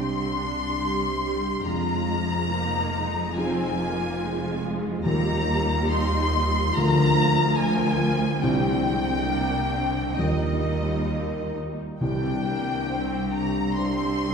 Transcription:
0.00 1.61 C2 soft
0.00 1.62 C2 medium
0.00 1.62 C2 soft
0.00 1.69 C3 soft
0.00 0.77 G3 soft
0.00 1.70 G3 soft
0.00 0.20 C4 soft
0.00 0.36 C4 soft
0.00 1.62 C4 soft
0.00 0.49 D4 soft
0.00 1.62 D4 soft
0.00 0.78 G4 soft
0.00 1.62 G4 soft
0.00 1.65 C6 medium
0.00 1.66 C6 medium
0.22 1.35 C4 soft
0.36 0.79 D4 soft
0.50 1.07 D4 soft
0.78 1.21 G3 medium
0.78 1.66 G4 medium
0.78 1.70 G4 soft
1.08 1.69 D4 soft
1.22 1.65 G3 medium
1.37 3.36 C4 soft
1.65 5.03 F1 soft
1.65 5.03 F2 medium
1.65 5.55 F3 medium
1.65 2.52 G#3 medium
1.65 2.54 F4 soft
1.65 3.34 A#5 medium
1.65 3.38 A#5 medium
1.95 3.08 D#4 soft
2.24 2.80 G#4 soft
2.52 2.96 A#3 medium
2.52 3.38 D#4 medium
2.52 4.20 C5 soft
2.81 3.92 G#4 medium
2.96 3.38 G#3 medium
3.10 3.65 D#4 soft
3.37 3.79 C4 medium
3.37 5.03 C4 soft
3.37 5.10 C4 medium
3.37 5.03 D#4 soft
3.37 5.03 F4 medium
3.37 5.03 G#4 medium
3.37 4.64 G#5 medium
3.37 4.62 G#5 medium
3.66 4.76 D#4 medium
3.80 4.21 A#3 medium
3.94 4.49 G#4 medium
4.21 5.07 G#3 medium
4.21 5.10 C5 medium
4.50 5.10 G#4 medium
4.77 5.34 D#4 medium
5.06 6.73 D#2 medium
5.06 6.80 D#3 medium
5.06 5.48 G3 medium
5.06 6.73 G3 soft
5.06 6.73 F4 soft
5.06 5.91 G4 medium
5.06 6.73 A#4 soft
5.06 5.88 A#5 medium
5.35 6.47 D#4 medium
5.49 6.74 G3 medium
5.63 6.19 G4 medium
5.92 6.75 D#4 medium
5.92 7.31 F4 medium
5.92 6.77 C6 medium
6.21 6.80 G4 medium
6.49 6.80 D#4 medium
6.76 8.40 D2 medium
6.76 8.47 D3 medium
6.76 7.58 F3 medium
6.76 8.40 F3 soft
6.76 8.40 F4 medium
6.76 8.41 A#4 soft
6.76 7.59 A#5 loud
6.76 7.59 A#5 medium
7.04 8.15 F3 medium
7.32 7.86 F4 medium
7.59 8.00 F3 medium
7.59 8.47 A#4 medium
7.59 8.42 G#5 loud
7.59 8.43 G#5 medium
7.87 8.47 F4 medium
8.01 8.43 F3 medium
8.16 8.47 F3 soft
8.42 10.14 C2 medium
8.42 9.69 C3 medium
8.42 10.22 C3 medium
8.42 8.85 G3 medium
8.42 10.14 G3 soft
8.42 9.27 C4 medium
8.42 10.14 D4 soft
8.42 10.14 C5 soft
8.42 10.14 G5 loud
8.42 10.18 G5 medium
8.73 9.87 G3 medium
8.86 9.28 G#3 medium
9.01 9.57 D4 soft
9.28 9.73 A#3 medium
9.28 10.16 D4 medium
9.28 10.22 C5 medium
9.58 10.21 D4 medium
9.72 10.17 C4 medium
9.88 10.46 G3 soft
10.17 11.80 D#2 medium
10.17 11.97 D#2 medium
10.17 12.04 D#3 soft
10.17 11.80 G3 medium
10.17 11.97 G3 soft
10.17 11.77 D#4 medium
10.17 11.98 F4 soft
10.17 11.98 A#4 soft
10.17 11.55 D#5 medium
10.17 11.56 D#5 medium
10.47 11.70 G3 soft
10.78 11.39 F4 soft
11.09 12.05 A#4 soft
11.41 12.05 F4 soft
11.72 12.30 G3 soft
12.01 14.34 C2 medium
12.01 13.30 C3 medium
12.01 14.34 C3 medium
12.01 12.43 G3 medium
12.01 12.87 D4 medium
12.01 13.30 G5 medium
12.01 13.31 G5 medium
12.31 13.48 G3 soft
12.47 12.91 A#3 medium
12.61 13.18 D4 soft
12.91 13.35 C4 medium
12.91 14.34 C5 medium
13.20 14.34 D4 soft
13.33 13.77 G3 medium
13.33 13.77 A#5 medium
13.33 13.78 A#5 medium
13.49 14.05 G3 soft
13.78 14.34 G3 medium
13.78 14.34 G3 soft
13.78 14.34 C4 medium
13.78 14.34 D4 medium
13.78 14.34 C5 soft
13.78 14.34 C6 medium
14.06 14.34 G3 soft

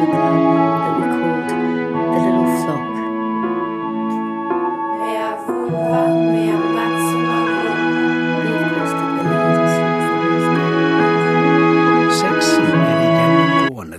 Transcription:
0.00 0.11 E3 soft
0.00 1.90 E4 soft
0.00 1.00 C#5 soft
0.00 1.64 G#5 soft
0.12 1.93 E3 soft
0.12 1.02 C#4 medium
0.12 0.58 G#4 soft
0.56 1.03 A4 soft
1.00 1.92 B3 soft
1.00 1.93 B4 soft
1.00 2.87 C#5 soft
1.47 1.98 G#4 soft
1.94 5.67 E3 soft
1.94 2.87 B3 soft
1.94 5.31 E4 soft
1.94 5.31 C#5 soft
1.94 2.78 A5 soft
2.88 4.75 A3 soft
2.88 4.73 C#5 soft
2.88 3.77 B5 soft
3.35 5.20 A4 soft
3.81 5.72 C#4 soft
3.81 5.21 A5 soft
4.74 5.72 C#5 soft
5.21 5.72 A4 soft
5.21 5.68 G#5 soft
5.68 9.23 E3 soft
5.68 9.21 E3 soft
5.68 9.21 G#5 soft
6.57 8.35 B4 soft
6.57 7.49 C#5 medium
7.03 10.93 G#5 soft
7.47 10.98 B3 soft
7.47 8.33 B3 soft
7.47 8.82 B4 medium
8.36 8.81 D#4 soft
8.36 10.11 B4 soft
8.80 9.24 C#4 soft
8.80 9.24 A4 medium
9.24 12.72 E3 soft
9.24 12.70 E3 medium
9.24 10.10 B3 soft
9.24 10.57 G#4 medium
9.24 12.70 G#5 soft
10.12 10.54 B3 soft
10.12 11.86 B4 soft
10.55 10.99 C#4 soft
10.55 11.01 F#4 medium
10.55 12.29 G#4 soft
10.98 11.43 B3 soft
10.98 13.69 B3 soft
10.98 12.32 G#4 medium
11.42 11.87 C#4 soft
11.86 12.30 B3 soft
11.86 13.60 B4 soft
12.30 12.74 D#4 medium
12.30 12.77 G#4 soft
12.30 12.76 B4 medium
12.73 13.69 E3 soft
12.73 13.69 E3 medium
12.73 13.69 C#4 soft
12.73 13.69 C#5 medium
12.73 13.69 B5 medium
13.18 13.69 D#4 soft
13.62 13.69 B4 soft

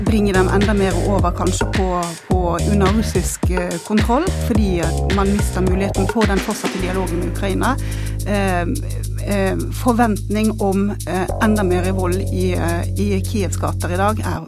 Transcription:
0.06 0.26 A#1 medium
0.06 kick loud
0.06 closed hi-hat medium
0.34 0.83 A#1 medium
0.34 open hi-hat loud
0.49 closed hi-hat medium
0.62 kick loud
0.62 clap loud
0.62 closed hi-hat medium
0.77 open hi-hat medium
0.91 1.19 G#1 medium
0.91 open hi-hat loud
1.05 closed hi-hat medium
1.19 1.54 F#1 medium
1.19 kick loud
1.19 closed hi-hat medium
1.47 open hi-hat loud
1.61 1.70 G#1 loud
1.61 cross-stick medium
1.61 closed hi-hat medium
1.75 kick loud
1.75 clap loud
1.75 closed hi-hat medium
2.03 open hi-hat loud
2.17 closed hi-hat medium
2.31 2.50 D#2 loud
2.31 kick loud
2.31 closed hi-hat medium
2.59 3.08 D#2 medium
2.59 open hi-hat loud
2.73 closed hi-hat medium
2.87 kick loud
2.87 clap loud
2.87 closed hi-hat medium
3.15 3.25 C#2 medium
3.15 kick medium
3.15 open hi-hat loud
3.29 closed hi-hat medium
3.43 kick loud
3.43 closed hi-hat medium
3.57 cross-stick medium
3.71 open hi-hat loud
3.86 closed hi-hat medium
3.99 kick loud
3.99 clap loud
3.99 closed hi-hat medium
4.27 4.46 D#2 medium
4.27 open hi-hat loud
4.41 closed hi-hat medium
4.55 4.74 C#2 loud
4.55 kick loud
4.55 closed hi-hat medium
4.83 5.32 C#2 loud
4.83 open hi-hat loud
4.98 closed hi-hat medium
5.11 kick loud
5.11 clap loud
5.11 closed hi-hat medium
5.25 open hi-hat medium
5.39 5.69 B1 medium
5.39 kick medium
5.39 cross-stick medium
5.39 open hi-hat loud
5.53 closed hi-hat medium
5.67 5.94 G#1 medium
5.67 kick loud
5.67 closed hi-hat medium
5.94 6.05 G#1 medium
5.94 open hi-hat loud
6.09 cross-stick medium
6.09 closed hi-hat medium
6.23 kick loud
6.23 clap loud
6.23 closed hi-hat medium
6.37 snare medium
6.51 open hi-hat loud
6.65 snare medium
6.65 closed hi-hat medium
6.79 11.25 G#1 medium
6.79 cabasa soft
6.94 cabasa soft
7.07 cabasa medium
7.22 cabasa soft
7.35 cabasa soft
7.50 cabasa soft
7.63 cabasa medium
7.78 cabasa soft
7.92 cabasa soft
8.06 cabasa soft
8.20 cabasa medium
8.34 cabasa soft
8.48 cabasa soft
8.76 cabasa medium
8.90 cabasa soft
9.04 cabasa soft
9.18 cabasa soft
9.32 cabasa medium
9.46 cabasa soft
9.60 cabasa soft
9.74 cabasa soft
9.88 cabasa medium
10.03 cabasa soft
10.16 cabasa soft
10.31 cabasa soft
10.44 cabasa medium
10.59 cabasa soft
10.72 cabasa soft
11.00 cabasa medium
11.14 cabasa soft
11.28 14.36 F#1 medium
11.28 cabasa soft
11.42 cabasa soft
11.56 cabasa medium
11.71 cabasa soft
11.84 cabasa soft
11.99 cabasa soft
12.12 cabasa medium
12.27 cabasa soft
12.40 cabasa soft
12.55 cabasa soft
12.69 cabasa medium
12.83 cabasa soft
12.97 cabasa soft
13.25 cabasa medium
13.39 cabasa soft
13.53 cabasa soft
13.67 cabasa soft
13.81 cabasa medium
13.95 cabasa soft
14.09 cabasa soft
14.23 cabasa soft

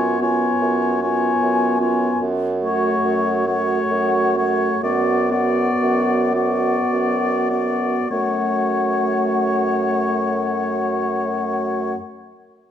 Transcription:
0.00 0.52 F#2 soft
0.00 0.20 B3 soft
0.00 0.20 F4 soft
0.00 0.21 C#5 soft
0.00 0.21 G#5 soft
0.20 0.99 B3 soft
0.20 1.00 F4 soft
0.20 1.00 C#5 soft
0.20 1.00 G#5 soft
0.62 1.32 F#2 soft
1.02 1.79 B3 soft
1.02 1.79 F4 soft
1.02 1.79 C#5 soft
1.02 1.79 G#5 soft
1.42 2.11 F#2 soft
1.80 2.20 B3 soft
1.80 2.20 F4 soft
1.80 2.20 C#5 soft
1.80 2.20 G#5 soft
2.22 2.94 F#2 soft
2.62 3.45 A3 soft
2.62 3.45 F#4 soft
2.62 3.45 C#5 soft
2.62 3.45 F#5 soft
3.05 3.80 F#2 soft
3.47 4.35 A3 soft
3.47 4.34 F#4 soft
3.47 4.35 C#5 soft
3.47 4.35 F#5 soft
3.91 4.72 F#2 soft
4.37 4.82 A3 soft
4.37 4.82 F#4 soft
4.37 4.82 C#5 soft
4.37 4.82 F#5 soft
4.83 5.70 F#2 soft
4.83 5.30 B3 soft
4.83 5.30 F#4 soft
4.83 5.30 D5 soft
4.83 5.30 F#5 soft
5.31 6.33 B3 soft
5.31 6.33 F#4 soft
5.31 6.33 D5 soft
5.31 6.33 F#5 soft
5.83 6.78 F#2 soft
6.35 7.49 B3 soft
6.35 7.49 F#4 soft
6.35 7.49 D5 soft
6.35 7.49 F#5 soft
6.93 7.98 F#2 soft
7.50 8.10 B3 soft
7.50 8.10 F#4 soft
7.50 8.10 D5 soft
7.50 8.11 F#5 soft
8.11 11.96 F#2 soft
8.11 11.95 A3 soft
8.11 11.96 F#4 soft
8.11 11.95 C#5 soft
8.11 11.97 F#5 soft

